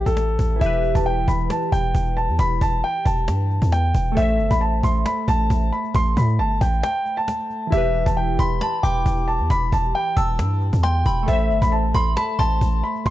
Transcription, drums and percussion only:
0.06 cajon bass medium
0.17 cajon slap loud
0.29 cajon slap soft
0.39 cajon bass medium
0.61 cajon bass loud
0.83 cajon slap soft
0.95 cajon bass loud
1.28 cajon bass loud
1.40 cajon slap soft
1.50 cajon slap loud
1.62 cajon slap soft
1.72 cajon bass medium
1.84 cajon slap soft
1.95 cajon bass loud
2.06 cajon slap soft
2.17 cajon slap soft
2.29 cajon slap soft
2.39 cajon bass loud
2.51 cajon slap soft
2.61 cajon bass loud
2.73 cajon slap soft
2.83 cajon slap soft
3.06 cajon bass loud
3.17 cajon slap soft
3.28 cajon slap loud
3.40 cajon slap soft
3.50 cajon slap soft
3.62 cajon bass medium
3.72 cajon slap loud
3.84 cajon slap soft
3.95 cajon bass medium
4.06 cajon slap soft
4.17 cajon bass loud
4.29 cajon slap soft
4.39 cajon slap soft
4.51 cajon bass loud
4.83 cajon bass loud
4.95 cajon slap soft
5.06 cajon slap loud
5.17 cajon slap soft
5.28 cajon bass loud
5.40 cajon slap soft
5.50 cajon bass loud
5.72 cajon slap soft
5.84 cajon slap soft
5.95 cajon bass loud
6.06 cajon slap soft
6.17 cajon bass loud
6.29 cajon slap soft
6.39 cajon slap soft
6.61 cajon bass loud
6.73 cajon slap soft
6.83 cajon slap loud
6.95 cajon slap soft
7.06 cajon slap soft
7.17 cajon slap soft
7.28 cajon slap loud
7.40 cajon slap soft
7.50 cajon slap soft
7.72 cajon bass loud
7.95 cajon slap soft
8.06 cajon bass loud
8.39 cajon bass loud
8.51 cajon slap soft
8.61 cajon slap loud
8.73 cajon slap soft
8.83 cajon bass medium
8.95 cajon slap soft
9.06 cajon bass loud
9.17 cajon slap soft
9.28 cajon slap soft
9.40 cajon slap soft
9.50 cajon bass loud
9.62 cajon slap soft
9.72 cajon bass loud
9.84 cajon slap soft
9.95 cajon slap soft
10.17 cajon bass loud
10.29 cajon slap soft
10.39 cajon slap loud
10.51 cajon slap soft
10.61 cajon slap soft
10.73 cajon bass medium
10.83 cajon slap loud
10.95 cajon slap soft
11.06 cajon bass medium
11.18 cajon slap soft
11.28 cajon bass loud
11.40 cajon slap soft
11.50 cajon slap soft
11.62 cajon bass loud
11.72 cajon slap soft
11.94 cajon bass loud
12.06 cajon slap soft
12.17 cajon slap loud
12.29 cajon slap soft
12.39 cajon bass loud
12.51 cajon slap soft
12.61 cajon bass loud
12.73 cajon slap soft
12.83 cajon slap soft
12.95 cajon slap soft
13.06 cajon bass loud

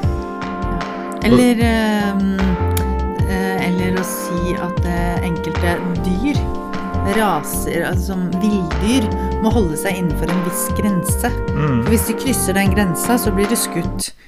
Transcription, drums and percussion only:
0.03 kick loud
0.03 closed hi-hat medium
0.03 high conga soft
0.42 clap medium
0.42 closed hi-hat medium
0.42 high conga medium
0.62 closed hi-hat medium
0.62 high conga soft
0.82 clap loud
0.82 closed hi-hat medium
0.82 high conga soft
1.22 closed hi-hat medium
1.22 high conga medium
1.41 closed hi-hat medium
1.41 high conga soft
1.61 kick loud
1.61 closed hi-hat medium
1.61 high conga soft
1.80 closed hi-hat soft
2.00 closed hi-hat medium
2.00 high conga medium
2.20 closed hi-hat medium
2.20 high conga soft
2.40 clap loud
2.40 closed hi-hat medium
2.40 high conga soft
2.79 closed hi-hat medium
2.79 high conga medium
2.99 closed hi-hat medium
2.99 high conga soft
3.19 kick loud
3.19 closed hi-hat medium
3.19 high conga soft
3.59 closed hi-hat medium
3.59 high conga medium
3.78 closed hi-hat medium
3.78 high conga soft
3.98 clap loud
3.98 closed hi-hat medium
3.98 high conga soft
4.37 closed hi-hat medium
4.37 high conga medium
4.57 closed hi-hat medium
4.57 high conga soft
4.77 kick loud
4.77 closed hi-hat medium
4.77 high conga soft
4.97 closed hi-hat soft
5.16 kick medium
5.16 closed hi-hat medium
5.16 high conga medium
5.36 closed hi-hat medium
5.36 high conga soft
5.56 clap loud
5.56 closed hi-hat medium
5.56 high conga soft
5.95 closed hi-hat medium
5.95 high conga medium
6.15 closed hi-hat medium
6.15 high conga soft
6.35 kick loud
6.35 closed hi-hat medium
6.35 high conga soft
6.55 closed hi-hat soft
6.74 clap medium
6.74 closed hi-hat medium
6.74 high conga medium
6.94 closed hi-hat medium
6.94 high conga soft
7.14 clap loud
7.14 closed hi-hat medium
7.14 high conga soft
7.53 closed hi-hat medium
7.53 high conga medium
7.73 closed hi-hat medium
7.73 high conga soft
7.93 kick loud
7.93 closed hi-hat medium
7.93 high conga soft
8.13 closed hi-hat soft
8.32 closed hi-hat medium
8.32 high conga medium
8.52 closed hi-hat medium
8.52 high conga soft
8.72 clap loud
8.72 closed hi-hat medium
8.72 high conga soft
9.11 closed hi-hat medium
9.11 high conga medium
9.31 closed hi-hat medium
9.31 high conga soft
9.51 kick loud
9.51 closed hi-hat medium
9.51 high conga soft
9.90 closed hi-hat medium
9.90 high conga medium
10.10 closed hi-hat soft
10.10 high conga soft
10.30 clap loud
10.30 closed hi-hat medium
10.30 high conga soft
10.69 closed hi-hat medium
10.69 high conga medium
10.89 closed hi-hat medium
10.89 high conga soft
11.08 kick loud
11.08 closed hi-hat medium
11.08 high conga soft
11.28 closed hi-hat soft
11.48 kick medium
11.48 closed hi-hat medium
11.48 high conga medium
11.68 closed hi-hat medium
11.68 high conga soft
11.87 clap loud
11.87 closed hi-hat medium
11.87 high conga soft
12.27 closed hi-hat medium
12.27 high conga medium
12.46 closed hi-hat medium
12.46 high conga soft
12.66 kick loud
12.66 closed hi-hat medium
12.66 high conga soft
13.05 clap medium
13.05 closed hi-hat medium
13.05 high conga medium
13.25 closed hi-hat medium
13.25 high conga soft
13.45 clap loud
13.45 closed hi-hat medium
13.45 high conga soft
13.84 closed hi-hat medium
13.84 high conga medium

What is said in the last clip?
ja. Eller, og, eh, eller å si at eh, enkelte dyr, raser, altså som villdyr, må holde seg innenfor en viss grense. Mm. For hvis de krysser den grensa, så blir de skutt.